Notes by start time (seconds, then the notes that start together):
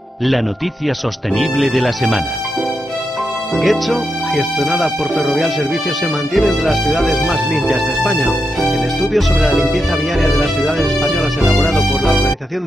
1.30 A1 A2 C4 E4 G4 A4 A5
1.95 G5
2.27 G5
2.56 C4 E4 G4 B4
2.90 E5
3.22 E5
3.51 E2 E3 D4 E4 G4 B4
3.85 G5
5.08 D4 E4 G4 D5 G5
5.43 E5
5.73 D5
6.31 F5
6.35 A1 A2 C4 E4 G4 A4 E5
6.67 A1 G5
6.98 A1 C4 E4 G4 C5 G5
7.30 A2 A5
7.62 A1 C4 E4 G4 A4 A5
7.93 B1
8.25 A1 C4 E4 G4 B4
8.56 E1 E3 D4 E4 G4 B4 G5
8.89 G5
9.20 E1 E5
9.51 E1 D4 E4 G4 B4
9.83 E2 D5
10.14 E1 D4 E4 G4 B4 D5
10.46 G1 E5
10.76 E1 D4 E4 F#4 D5
10.84 G4
11.09 E1
11.40 G1 G2 D4 F4 G4 B4 F5
11.72 G1 G5
12.03 G1 D4 F4 G4 B4 G5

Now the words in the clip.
la noticia sostenible de la semana. Guecho, gestionada por Ferrovial Servicios, se mantiene entre las ciudades más limpias de España. El estudio sobre la limpieza viaria de las ciudades españolas elaborado por la Organización